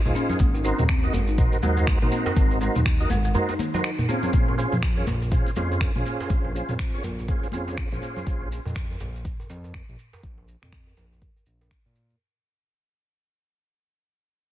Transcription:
0.05 C#2 D#4 F4 G#4 C5, mid tom, muted conga, djembe tone, maracas
0.15 C#4, high conga, maracas
0.29 C#4, djembe tone, low conga, maracas
0.39 G#1 G#3, kick, muted conga, high conga, maracas
0.54 D#4, djembe tone, maracas
0.64 C4 D#4 F#4 A#4 C5, maracas
0.79 D#2, mid tom, muted conga, djembe tone, low conga, maracas
0.89 C4, finger snap, kick, maracas
1.03 D#4 F#4 A#4 D#5, djembe tone, maracas
1.13 G#1 G#3, djembe slap, muted conga, high conga, djembe bass, maracas
1.27 D#4, djembe tone, maracas
1.38 D#4 F#4 A#4 C5, kick, mid tom, maracas
1.52 muted conga, djembe tone, maracas
1.63 D#2 G#3 D#4 F#4 A#4 C5, djembe slap, high conga, low conga, maracas
1.77 G#3, djembe tone, maracas
1.87 finger snap, kick, high conga, djembe bass, maracas
2.02 G#1 D#4 F#4 A#4 C5, mid tom, muted conga, djembe tone, high conga
2.12 C4, high conga, maracas
2.26 djembe slap, djembe tone, maracas
2.36 G#1 C4, kick, muted conga, high conga, maracas
2.51 djembe tone, maracas
2.61 G#3 D#4 F#4 A#4 C5, maracas
2.75 D#2 D#4, mid tom, muted conga, djembe tone, low conga, maracas
2.86 finger snap, kick, maracas
3.00 D#4 F#4 A#4 D#5, djembe tone, maracas
3.10 G#1 G#3, muted conga, djembe slap, high conga, djembe bass, maracas
3.24 G#3, djembe tone, maracas
3.34 G#3 D#4 F#4 A#4 C5, high conga, djembe bass, maracas
3.49 D#4, muted conga, djembe tone, maracas
3.59 D#3, high conga, maracas
3.74 D#4 F#4 A#4 C5, djembe slap, djembe tone, low conga, maracas
3.84 finger snap, maracas
3.99 mid tom, muted conga, djembe tone, maracas
4.09 C4 C#4 F4 G#4 C5, high conga, maracas
4.23 C4, djembe tone, low conga, maracas
4.33 A#1, kick, muted conga, high conga, maracas
4.48 djembe tone
4.58 C#4 F4 G#4 C5, maracas
4.72 F2, mid tom, muted conga, djembe tone, low conga, maracas
4.82 finger snap, kick, maracas
4.97 C#4 F4 G#4 C#5, djembe tone, maracas
5.07 A#1, muted conga, djembe slap, high conga, djembe bass, maracas
5.22 djembe tone, maracas
5.32 C#4 F4 G#4 C5, kick, mid tom, maracas
5.46 muted conga, djembe tone, maracas
5.56 F2 C#4 F4 G#4 C5, djembe slap, high conga, low conga, maracas
5.72 djembe tone, maracas
5.81 finger snap, kick, djembe bass, maracas
5.95 A#1 C#4 F4 G#4 C5, mid tom, muted conga, high conga, djembe tone, maracas
6.06 high conga, maracas
6.20 djembe slap, djembe tone, maracas
6.30 A#1, kick, muted conga, high conga, maracas
6.44 djembe tone
6.55 C#4 F4 G#4 C5, maracas
6.69 F2, mid tom, muted conga, djembe tone, low conga, maracas
6.79 finger snap, kick, maracas
6.94 C#4 F4 G#4 C#5, djembe tone, maracas
7.04 A#1, muted conga, djembe slap, high conga, djembe bass, maracas
7.19 djembe tone, maracas
7.28 C#4 F4 G#4 C5, kick, high conga, djembe bass, maracas
7.43 muted conga, djembe tone, maracas
7.52 F2 C#4 F4 G#4 C5, high conga, maracas
7.68 djembe slap, djembe tone, low conga, maracas
7.77 finger snap, kick, maracas
7.92 A#1 C#4 F4 G#4 C5, mid tom, muted conga, djembe tone, maracas
8.02 high conga, maracas
8.16 djembe tone, low conga, maracas
8.27 A#1, kick, maracas
8.42 djembe tone
8.52 maracas
8.65 F2, mid tom, djembe tone, maracas
8.75 finger snap, kick, maracas
8.91 djembe tone, maracas
9.00 A#1, djembe slap, djembe bass, maracas
9.15 djembe tone, maracas
9.25 kick, mid tom, maracas
9.40 djembe tone, maracas
9.50 F2, djembe slap, maracas
9.64 djembe tone, maracas
9.74 finger snap, kick, djembe bass, maracas
9.89 A#1, mid tom, djembe tone, maracas
9.99 maracas
10.13 djembe slap, djembe tone, maracas
10.23 A#1, kick, maracas
10.38 djembe tone
10.48 maracas
10.62 F2, finger snap, mid tom, djembe tone, maracas
10.73 finger snap, kick, maracas
10.87 djembe tone, maracas
10.97 A#1, djembe slap, djembe bass, maracas
11.12 djembe tone, maracas
11.22 kick, djembe bass, maracas
11.36 djembe tone, maracas
11.46 A#1, maracas
11.61 djembe slap, djembe tone, maracas
11.71 finger snap, kick, maracas
11.85 A#2, mid tom, djembe tone, maracas
11.96 maracas
12.10 djembe tone, maracas

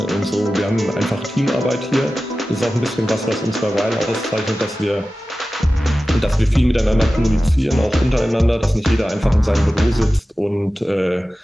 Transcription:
Already playing: B3 G4 E5 B5, riser
0.09 snare, closed hi-hat, shaker
0.22 cross-stick, shaker
0.32 open hi-hat, shaker
0.45 B3 E4 G4 E5, closed hi-hat, shaker
0.55 snare, closed hi-hat, shaker
0.68 closed hi-hat
0.78 A4, open hi-hat, shaker
0.91 A4, closed hi-hat, shaker
1.01 snare, closed hi-hat, shaker
1.24 cross-stick, open hi-hat, shaker
1.38 closed hi-hat, shaker
1.48 snare, closed hi-hat, shaker
1.61 B3 E4 G4 B4, closed hi-hat, shaker
1.71 open hi-hat, shaker
1.84 shaker
1.94 snare, closed hi-hat, shaker
2.07 shaker
2.17 snare, open hi-hat, shaker
2.30 B3 E4 G4 B4, closed hi-hat, shaker
2.40 snare, closed hi-hat, shaker
2.53 closed hi-hat
2.63 snare, open hi-hat, shaker
2.76 closed hi-hat, shaker
2.86 snare, closed hi-hat, shaker
3.09 snare, open hi-hat, shaker
3.22 B3 E4 G4 A4, closed hi-hat, shaker
3.32 snare, closed hi-hat, shaker
3.45 closed hi-hat, shaker
3.55 B3 E4 G4 D5, snare, open hi-hat, shaker
3.69 shaker
3.78 snare, closed hi-hat, shaker
3.92 snare, shaker
4.01 snare, open hi-hat, shaker
4.15 B3 E4 G4 E5, snare, closed hi-hat, shaker
4.25 snare, closed hi-hat, shaker
4.38 snare, closed hi-hat
4.48 snare, open hi-hat, shaker
4.61 snare, closed hi-hat, shaker
5.30 snare
5.40 snare
5.53 snare
5.63 E1, kick, closed hi-hat, sub drop, shaker
5.76 D2, shaker
5.86 snare, closed hi-hat, open hi-hat, shaker
5.99 closed hi-hat, shaker
6.09 kick, snare, closed hi-hat, shaker
6.22 E1, closed hi-hat
6.32 G1, closed hi-hat, open hi-hat, shaker
6.46 closed hi-hat, shaker
6.55 E1, kick, cross-stick, closed hi-hat, shaker
6.78 closed hi-hat, open hi-hat, shaker
6.92 E1, closed hi-hat, shaker
7.01 kick, snare, closed hi-hat, shaker
7.15 E1 E4, cross-stick, closed hi-hat, shaker
7.25 closed hi-hat, open hi-hat, shaker
7.38 shaker
7.48 kick, closed hi-hat, shaker
7.61 shaker
7.71 D2, closed hi-hat, open hi-hat, shaker
7.84 snare, closed hi-hat, shaker
7.94 kick, snare, closed hi-hat, shaker
8.07 E1, closed hi-hat
8.17 A4, closed hi-hat, open hi-hat, shaker
8.30 A4, closed hi-hat, shaker
8.40 kick, closed hi-hat, shaker
8.53 closed hi-hat
8.63 G1, closed hi-hat, open hi-hat, shaker
8.76 closed hi-hat, shaker
8.86 kick, snare, closed hi-hat, shaker
8.99 snare, closed hi-hat, shaker
9.09 closed hi-hat, open hi-hat, shaker
9.22 F1, shaker
9.32 E1, kick, closed hi-hat, shaker
9.45 D2, shaker
9.55 snare, closed hi-hat, open hi-hat, shaker
9.69 shaker
9.78 kick, snare, closed hi-hat, shaker
9.91 E1, closed hi-hat
10.01 G1, closed hi-hat, open hi-hat, shaker
10.15 closed hi-hat, shaker

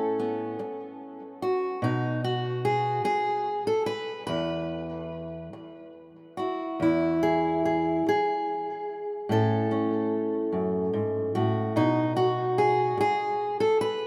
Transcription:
Already playing: A2 C#4 A4
0.20 B3
0.59 muted steel-string acoustic guitar stroke
1.42 F#4
1.82 B2 D#4
2.24 F#4
2.65 G#4
3.04 G#4, muted steel-string acoustic guitar stroke
3.67 A4
3.86 B4
4.27 E2 B4
5.53 muted steel-string acoustic guitar stroke
6.37 E4 F#4
6.80 E2 E4
7.23 G#4
7.65 G#4
8.07 G#4, muted steel-string acoustic guitar stroke
9.29 A2 C#4 A4
9.71 C#4
10.52 F#2
10.93 G#2
11.35 A2 F#4
11.76 B2 D#4
12.16 F#4
12.58 G#4
12.97 G#4, muted steel-string acoustic guitar stroke
13.60 A4
13.81 B4

